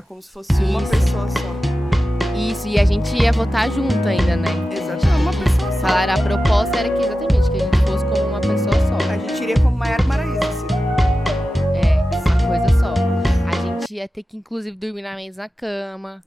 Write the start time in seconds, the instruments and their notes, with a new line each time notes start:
0.50 picked electric bass C#2, clean electric guitar C#3 F4, kick, closed hi-hat
0.79 clean electric guitar B3, closed hi-hat
0.93 picked electric bass B1, kick, cross-stick
1.06 clean electric guitar G#3, closed hi-hat
1.35 clean electric guitar B3, cross-stick, closed hi-hat
1.63 picked electric bass C#2, clean electric guitar F4, closed hi-hat
1.92 picked electric bass A#1, clean electric guitar B3, kick, cross-stick, closed hi-hat
2.21 clean electric guitar F4, cross-stick, closed hi-hat
2.48 picked electric bass G#1, clean electric guitar G#2, closed hi-hat
2.76 picked electric bass G#1, clean electric guitar G#2 D#4, kick, closed hi-hat
3.04 clean electric guitar B3, closed hi-hat
3.19 picked electric bass C#2, kick, cross-stick
3.33 clean electric guitar F#3, closed hi-hat
3.62 clean electric guitar B3, closed hi-hat
3.89 picked electric bass G#2, clean electric guitar D#4, closed hi-hat
4.18 picked electric bass F#2, clean electric guitar B3, kick, cross-stick, closed hi-hat
4.46 clean electric guitar D#4, cross-stick, closed hi-hat
4.75 clean electric guitar B3, closed hi-hat
5.03 picked electric bass C#2, clean electric guitar C#3, kick, closed hi-hat, crash
5.32 clean electric guitar G#3, closed hi-hat
5.46 picked electric bass B1, kick, cross-stick
5.59 clean electric guitar B3, soft synth lead D#5, closed hi-hat
5.89 clean electric guitar G#3, cross-stick, closed hi-hat
6.16 picked electric bass C#2, clean electric guitar B3, soft synth lead F5, closed hi-hat
6.45 picked electric bass A#1, clean electric guitar F4, kick, cross-stick, closed hi-hat
6.73 clean electric guitar B3, soft synth lead C#5, cross-stick, closed hi-hat
7.01 picked electric bass G#1, clean electric guitar G#2, closed hi-hat
7.30 picked electric bass G#1, clean electric guitar G#2, soft synth lead B4, kick, closed hi-hat
7.59 clean electric guitar F#3, soft synth lead C#5, closed hi-hat
7.73 picked electric bass C#2, kick, cross-stick
7.86 clean electric guitar B3, closed hi-hat
8.14 clean electric guitar F#3, closed hi-hat
8.43 picked electric bass G#2, clean electric guitar B3, closed hi-hat
8.71 picked electric bass F#2, clean electric guitar D#4, kick, cross-stick, closed hi-hat
9.00 clean electric guitar B3, cross-stick, closed hi-hat
9.28 clean electric guitar D#4, closed hi-hat
9.56 picked electric bass B1, kick, closed hi-hat
9.85 clean electric guitar D#3, closed hi-hat
9.99 picked electric bass A#1, kick, cross-stick
10.12 clean electric guitar G#3, soft synth lead D#5, closed hi-hat
10.41 clean electric guitar D#3, cross-stick, closed hi-hat
10.69 picked electric bass B1, clean electric guitar G#3, soft synth lead F#5, closed hi-hat
10.98 picked electric bass G#1, clean electric guitar C#4, kick, cross-stick, closed hi-hat
11.25 clean electric guitar G#3, soft synth lead C#5, cross-stick, closed hi-hat
11.54 picked electric bass F#1, clean electric guitar F#2, closed hi-hat
11.82 picked electric bass F#1, clean electric guitar F#2, soft synth lead D#5, kick, closed hi-hat
12.11 clean electric guitar F3, soft synth lead F5, closed hi-hat
12.26 picked electric bass A#1, kick, cross-stick
12.39 clean electric guitar A#3, closed hi-hat
12.68 clean electric guitar F3, kick, closed hi-hat
12.96 picked electric bass F#2, clean electric guitar A#3, closed hi-hat
13.25 picked electric bass F2, clean electric guitar C#4, kick, cross-stick, closed hi-hat
13.53 clean electric guitar A#3, cross-stick, closed hi-hat
13.82 clean electric guitar C#4, closed hi-hat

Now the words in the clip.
como se fosse Isso. uma pessoa só. Isso, e a gente ia votar junto ainda, né? Exatamente, uma pessoa só. Falar a proposta era que exatamente que a gente fosse como uma pessoa só. A gente iria como Maiara Maraíza, assim. É, uma Seria. coisa só. Isso. A gente ia ter que, inclusive, dormir na mesma cama.